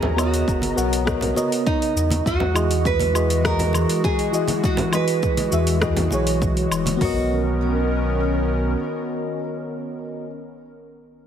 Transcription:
0.00 0.44 D#2 loud
0.00 1.92 C#3 medium
0.00 0.13 B3 medium
0.00 1.92 B3 medium
0.00 0.14 F#4 medium
0.00 0.19 G#4 medium
0.00 0.14 A#4 medium
0.00 0.14 C#5 medium
0.00 0.15 D#5 medium
0.00 6.97 D#5 medium
0.00 1.92 A#5 medium
0.00 low conga loud
0.16 0.73 B3 medium
0.16 0.73 F#4 medium
0.16 1.04 F#4 medium
0.16 0.73 A#4 medium
0.16 0.74 C#5 medium
0.16 0.74 D#5 medium
0.16 low woodblock medium
0.16 shaker medium
0.34 open hi-hat medium
0.34 shaker soft
0.48 0.72 F#1 medium
0.48 kick loud
0.48 shaker soft
0.62 open hi-hat soft
0.62 high conga medium
0.75 1.33 B1 loud
0.75 1.02 B3 medium
0.75 1.03 F#4 medium
0.75 1.03 A#4 medium
0.75 1.03 C#5 medium
0.75 1.03 F#5 medium
0.75 shaker medium
0.93 open hi-hat medium
0.93 shaker soft
1.05 1.32 B3 medium
1.05 1.32 F#4 medium
1.05 1.33 A#4 medium
1.05 1.33 C#5 medium
1.05 1.33 D#5 loud
1.05 kick medium
1.05 cross-stick medium
1.05 shaker soft
1.21 open hi-hat soft
1.21 low conga medium
1.34 1.93 B3 medium
1.34 1.93 F#4 medium
1.34 1.94 A#4 medium
1.34 1.94 C#5 medium
1.34 1.94 D#5 loud
1.34 high conga medium
1.34 shaker medium
1.52 open hi-hat medium
1.52 shaker soft
1.67 2.27 D#4 medium
1.67 kick loud
1.67 shaker soft
1.82 open hi-hat soft
1.95 2.21 E2 medium
1.95 6.97 E3 medium
1.95 6.97 G#3 medium
1.95 6.97 F#4 medium
1.95 shaker medium
2.11 open hi-hat medium
2.11 high conga medium
2.11 shaker soft
2.26 3.85 E2 loud
2.26 2.88 F#4 loud
2.26 kick loud
2.26 shaker soft
2.40 low conga medium
2.53 3.10 E3 medium
2.53 3.11 E4 medium
2.53 3.11 F#4 medium
2.53 3.11 G#4 medium
2.53 3.12 D#5 medium
2.53 low woodblock medium
2.53 shaker medium
2.71 open hi-hat medium
2.71 shaker soft
2.85 3.45 B4 loud
2.85 kick loud
2.85 shaker soft
3.00 open hi-hat soft
3.00 high conga medium
3.13 3.40 E3 medium
3.13 3.40 E4 medium
3.13 3.41 F#4 medium
3.13 3.41 G#4 medium
3.13 3.41 D#5 medium
3.13 low woodblock medium
3.13 shaker medium
3.30 open hi-hat medium
3.30 shaker soft
3.41 4.28 E3 medium
3.41 4.29 E4 medium
3.41 4.30 F#4 medium
3.41 4.30 G#4 medium
3.41 kick loud
3.41 cross-stick medium
3.45 4.00 A#4 loud
3.45 4.31 D#5 loud
3.45 shaker soft
3.59 open hi-hat soft
3.59 low conga medium
3.73 high conga medium
3.73 low woodblock medium
3.73 shaker medium
3.89 open hi-hat medium
3.89 shaker soft
4.04 4.65 G#4 medium
4.04 kick loud
4.04 shaker soft
4.19 open hi-hat soft
4.32 4.88 E3 medium
4.32 4.89 E4 medium
4.32 4.89 F#4 medium
4.32 4.89 G#4 medium
4.32 4.90 D#5 medium
4.32 shaker medium
4.48 open hi-hat medium
4.48 high conga medium
4.48 shaker soft
4.64 4.95 F#4 medium
4.64 kick loud
4.64 shaker soft
4.77 open hi-hat soft
4.77 low conga loud
4.91 5.48 E3 medium
4.91 5.48 E4 medium
4.91 5.48 F#4 medium
4.91 5.49 G#4 medium
4.91 6.09 B4 loud
4.91 5.49 D#5 medium
4.91 low woodblock medium
4.91 shaker medium
5.08 open hi-hat medium
5.08 shaker soft
5.23 kick loud
5.23 shaker soft
5.37 open hi-hat soft
5.37 high conga medium
5.51 6.08 E2 loud
5.51 5.78 E3 medium
5.51 5.78 E4 medium
5.51 5.78 F#4 medium
5.51 5.79 G#4 medium
5.51 5.79 E5 medium
5.51 shaker medium
5.67 open hi-hat medium
5.67 shaker soft
5.80 6.07 E3 medium
5.80 6.07 E4 medium
5.80 6.08 F#4 medium
5.80 6.08 G#4 medium
5.80 6.08 D#5 loud
5.80 kick loud
5.80 cross-stick medium
5.80 shaker soft
5.97 open hi-hat soft
5.97 low conga medium
6.08 6.41 B1 medium
6.08 6.97 E3 medium
6.08 6.98 E4 medium
6.08 6.97 F#4 medium
6.08 high conga medium
6.08 shaker medium
6.12 6.99 G#4 medium
6.12 7.00 C#5 medium
6.27 open hi-hat medium
6.27 shaker soft
6.42 6.66 B1 loud
6.42 kick loud
6.42 shaker soft
6.57 open hi-hat soft
6.70 6.96 E1 medium
6.70 low woodblock medium
6.70 shaker medium
6.86 open hi-hat medium
6.86 high conga medium
6.86 shaker soft
6.97 10.14 D#3 medium
6.97 10.25 B3 medium
6.97 10.14 C#4 medium
6.97 10.27 F#4 medium
7.01 8.75 B1 loud
7.01 10.15 B3 medium
7.01 10.30 F#4 medium
7.01 10.14 A#4 medium
7.01 10.29 A#4 medium
7.01 10.31 C#5 medium
7.01 10.33 D#5 medium
7.01 kick loud
7.01 floor tom loud
7.01 open hi-hat medium

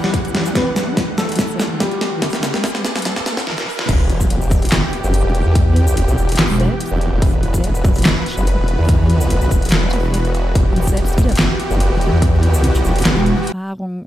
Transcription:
0.00 3.43 E2 medium
0.00 3.43 E3 medium
0.00 0.48 G3 medium
0.00 3.43 G3 medium
0.00 0.48 G4 medium
0.00 3.43 F#5 medium
0.00 snare medium
0.00 riser medium
0.14 kick loud
0.14 closed hi-hat medium
0.25 closed hi-hat soft
0.35 snare medium
0.35 closed hi-hat medium
0.46 shaker medium
0.55 1.10 B3 medium
0.55 1.10 B4 loud
0.55 kick loud
0.55 snare medium
0.55 closed hi-hat medium
0.76 snare medium
0.76 closed hi-hat medium
0.76 shaker medium
0.97 kick loud
0.97 snare medium
0.97 closed hi-hat medium
1.18 1.73 A3 medium
1.18 1.73 A4 loud
1.18 snare medium
1.18 shaker soft
1.29 closed hi-hat soft
1.32 closed hi-hat medium
1.35 kick loud
1.35 snare medium
1.35 closed hi-hat medium
1.39 closed hi-hat medium
1.39 shaker medium
1.60 snare medium
1.60 closed hi-hat medium
1.60 shaker soft
1.80 3.47 G3 medium
1.80 3.47 G4 medium
1.80 kick loud
1.80 snare medium
1.80 closed hi-hat medium
1.91 closed hi-hat soft
2.01 snare medium
2.01 closed hi-hat medium
2.22 kick loud
2.22 snare medium
2.22 closed hi-hat medium
2.33 snare medium
2.43 snare medium
2.43 closed hi-hat soft
2.43 shaker medium
2.54 snare medium
2.64 kick loud
2.64 snare medium
2.64 closed hi-hat medium
2.75 snare medium
2.85 snare loud
2.85 shaker medium
2.96 snare medium
2.96 closed hi-hat soft
2.98 closed hi-hat medium
3.02 kick loud
3.02 snare loud
3.02 closed hi-hat medium
3.05 closed hi-hat medium
3.16 snare medium
3.26 snare loud
3.26 closed hi-hat soft
3.26 shaker medium
3.37 snare medium
3.47 snare medium
3.58 snare medium
3.79 snare medium
3.89 4.29 E1 loud
3.89 13.52 E3 medium
3.89 13.52 B3 medium
3.89 13.52 F#4 medium
3.89 7.21 G4 medium
3.89 kick loud
3.89 closed hi-hat medium
3.89 crash loud
3.89 sub drop medium
4.10 closed hi-hat medium
4.21 kick medium
4.21 shaker medium
4.30 4.70 E1 loud
4.30 closed hi-hat medium
4.41 shaker medium
4.51 kick loud
4.51 shaker medium
4.62 closed hi-hat medium
4.65 closed hi-hat medium
4.69 4.81 G1 loud
4.69 snare loud
4.69 clap loud
4.69 closed hi-hat medium
4.72 closed hi-hat medium
4.93 closed hi-hat medium
5.04 5.23 F#1 loud
5.04 shaker medium
5.14 closed hi-hat medium
5.25 5.44 E1 loud
5.35 closed hi-hat medium
5.46 6.06 E2 loud
5.55 kick loud
5.55 closed hi-hat medium
5.76 closed hi-hat medium
5.87 shaker medium
5.97 closed hi-hat medium
6.08 6.16 B1 loud
6.08 shaker medium
6.18 6.37 E1 loud
6.18 shaker medium
6.29 closed hi-hat medium
6.32 closed hi-hat medium
6.36 6.48 G1 loud
6.36 snare loud
6.36 clap medium
6.36 closed hi-hat medium
6.39 closed hi-hat medium
6.50 6.69 E1 loud
6.60 closed hi-hat medium
6.80 closed hi-hat medium
6.91 7.11 E1 loud
7.01 closed hi-hat medium
7.12 7.21 E1 loud
7.22 7.62 E1 loud
7.22 10.54 B4 loud
7.22 kick loud
7.22 closed hi-hat medium
7.43 closed hi-hat medium
7.54 kick medium
7.54 shaker medium
7.64 8.04 E1 loud
7.64 closed hi-hat medium
7.75 shaker medium
7.85 kick loud
7.85 shaker medium
7.96 closed hi-hat soft
7.98 closed hi-hat medium
8.02 8.15 G1 loud
8.02 snare loud
8.02 clap medium
8.02 closed hi-hat medium
8.05 closed hi-hat medium
8.26 closed hi-hat medium
8.37 8.56 F#1 medium
8.37 shaker soft
8.47 closed hi-hat medium
8.58 8.77 E1 loud
8.68 closed hi-hat medium
8.79 9.40 E2 medium
8.89 kick loud
8.89 closed hi-hat medium
9.10 closed hi-hat medium
9.21 shaker medium
9.30 closed hi-hat medium
9.41 9.50 B1 medium
9.41 shaker medium
9.51 9.71 E1 loud
9.51 kick medium
9.51 shaker medium
9.62 closed hi-hat soft
9.65 closed hi-hat medium
9.69 10.54 E1 loud
9.69 snare loud
9.69 clap medium
9.69 closed hi-hat medium
9.72 closed hi-hat medium
9.93 closed hi-hat soft
10.14 closed hi-hat medium
10.25 closed hi-hat soft
10.35 closed hi-hat medium
10.55 10.95 E1 loud
10.55 13.52 G4 medium
10.55 kick loud
10.55 closed hi-hat medium
10.76 closed hi-hat soft
10.87 kick medium
10.87 shaker medium
10.97 11.37 E1 loud
10.97 closed hi-hat medium
11.08 shaker medium
11.18 kick loud
11.18 shaker medium
11.29 closed hi-hat soft
11.32 closed hi-hat medium
11.35 11.48 G1 loud
11.35 snare loud
11.35 clap medium
11.35 closed hi-hat medium
11.39 closed hi-hat medium
11.60 closed hi-hat medium
11.71 11.90 F#1 loud
11.71 shaker medium
11.80 closed hi-hat medium
11.91 12.11 E1 loud
12.01 closed hi-hat medium
12.12 12.73 E2 medium
12.22 kick loud
12.22 closed hi-hat medium
12.43 closed hi-hat medium
12.54 shaker medium
12.64 closed hi-hat medium
12.75 12.83 B1 medium
12.75 shaker medium
12.85 13.04 E1 loud
12.85 shaker medium
12.96 closed hi-hat medium
12.98 closed hi-hat medium
13.02 13.15 G1 loud
13.02 snare loud
13.02 clap medium
13.02 closed hi-hat medium
13.05 closed hi-hat medium
13.16 13.36 E1 medium
13.26 closed hi-hat medium
13.47 closed hi-hat medium

